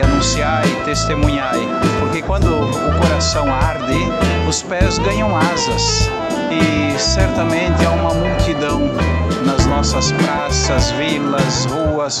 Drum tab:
CC |x---------------|----------------|----------------|----------------|
HH |--x-x-x-x-x-x-x-|x-x-x-x-x-x-x-x-|x-x-x-x-x-x-x-x-|x-x-x-x-x-x-----|
SD |----o-------o---|----o-------o---|----o-------o---|----o-------o-oo|
BD |o-------o-------|o-------o-------|o-------o-------|o-------o-------|

CC |----------------|
HH |x-x-x-x-x-x-x-x-|
SD |----o-------o---|
BD |o-------o-------|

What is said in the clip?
anunciai, testemunhai, porque quando o coração arde, os pés ganham asas e certamente há uma multidão nas nossas praças, vilas, ruas,